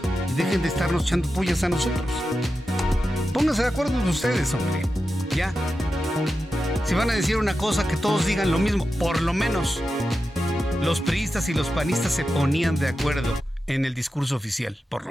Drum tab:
HH |xxoxxxoxxxoxxxox|xxoxxxoxxxoxxxox|xxoxxxoxxxoxxxox|xxoxxxoxxxoxxxox|
SH |xxxxxxxxxxxxxxxx|xxxxxxxxxxxxxxxx|xxxxxxxxxxxxxxxx|xxxxxxxxxxxxxxxx|
CP |----x-------x---|----x-------x---|----x-------x---|----x-------x---|
SD |----o-------o---|----o-------o---|----o-------o---|----o-------o---|
BD |o---o---o---o---|o---o---o---o---|o---o---o---o---|o---o---o---o---|

HH |xxoxxxoxxxoxxxox|xxoxxxoxxxoxxxox|xxoxxxoxxxoxxxox|
SH |xxxxxxxxxxxxxxxx|xxxxxxxxxxxxxxxx|xxxxxxxxxxxxxxxx|
CP |----x-------x---|----x-------x---|----x-------x---|
SD |----o-------o---|----o-------o---|----o-------o---|
BD |o---o---o---o---|o---o---o---o---|o---o-----------|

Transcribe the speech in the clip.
y dejen de estarnos echando pullas a nosotros. Pónganse de acuerdo ustedes, hombre. Ya. Si van a decir una cosa, que todos digan lo mismo, por lo menos. Los priistas y los panistas se ponían de acuerdo en el discurso oficial, por lo